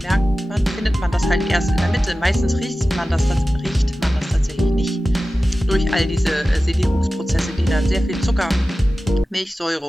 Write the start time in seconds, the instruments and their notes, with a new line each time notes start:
Already playing: fm electric piano D3 A#3 C4 G#4
0.01 closed hi-hat
0.09 analog synth bass G1, fm electric piano F3 A3 D4 G4, kick, closed hi-hat
0.16 fm electric piano A#3
0.38 closed hi-hat
0.57 analog synth bass G1, kick, closed hi-hat
0.66 analog synth bass A#1, snare, closed hi-hat
0.85 analog synth bass A#1
0.94 fm electric piano C6, kick, closed hi-hat
1.12 fm electric piano A#5, kick, closed hi-hat
1.21 analog synth bass F1, fm electric piano F3 G#3 D#4 G4 G#5, closed hi-hat
1.40 analog synth bass G#1, snare
1.50 analog synth bass G#1, fm electric piano G5, kick, closed hi-hat
1.68 fm electric piano G5, kick, closed hi-hat
1.78 analog synth bass F2, fm electric piano D#5, snare, closed hi-hat
1.97 analog synth bass F1, kick, snare
2.07 closed hi-hat
2.25 analog synth bass D2, closed hi-hat
2.34 analog synth bass D#2, fm electric piano D#3 A#3 C4 G4, kick, closed hi-hat
2.63 closed hi-hat
2.81 analog synth bass F2, kick, closed hi-hat
2.91 analog synth bass D#2, snare, closed hi-hat
3.10 analog synth bass D#2
3.18 analog synth bass A#1, fm electric piano D3 A#3 C4 G#4, kick, open hi-hat
3.37 kick, closed hi-hat
3.47 closed hi-hat
3.65 analog synth bass A#1, snare
3.75 analog synth bass A#1, kick, closed hi-hat
3.93 closed hi-hat
4.02 analog synth bass C2, snare, closed hi-hat
4.21 snare
4.31 analog synth bass F#1, kick, closed hi-hat
4.50 closed hi-hat
4.58 analog synth bass G1, fm electric piano F3 A#3 D4 G4, kick, closed hi-hat
4.87 closed hi-hat
5.06 analog synth bass G1, kick, closed hi-hat
5.15 analog synth bass A#1, snare, closed hi-hat
5.34 analog synth bass A#1
5.43 kick, open hi-hat
5.61 kick, closed hi-hat
5.71 analog synth bass F1, fm electric piano F3 G#3 D#4 G4, closed hi-hat
5.89 analog synth bass G#1, snare
5.99 analog synth bass G#1, kick, closed hi-hat
6.17 kick, closed hi-hat
6.26 snare, closed hi-hat
6.45 analog synth bass F1, kick, snare
6.55 analog synth bass C#2, closed hi-hat
6.73 analog synth bass D2, closed hi-hat
6.83 analog synth bass D#2, fm electric piano G3 C4 D#4 A#4, kick, closed hi-hat
7.11 closed hi-hat
7.29 analog synth bass F2, kick, closed hi-hat
7.39 analog synth bass D#2, snare, closed hi-hat
7.58 analog synth bass D#2
7.66 analog synth bass A#1, fm electric piano G#3 C4 D4 A#4, kick, open hi-hat
7.85 kick, closed hi-hat
7.95 closed hi-hat
8.13 analog synth bass A#1, snare
8.23 analog synth bass A#1, kick, closed hi-hat
8.41 closed hi-hat
8.51 analog synth bass C2, snare, closed hi-hat
8.69 snare
8.79 analog synth bass F#1, kick, closed hi-hat
8.98 closed hi-hat
9.06 analog synth bass G1, fm electric piano G3 D4 F4 A#4, kick, closed hi-hat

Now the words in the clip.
merkt man, findet man das halt erst in der Mitte. Meistens riecht man das, riecht man das tatsächlich nicht durch all diese äh, Selierungsprozesse, die dann sehr viel Zucker Milchsäure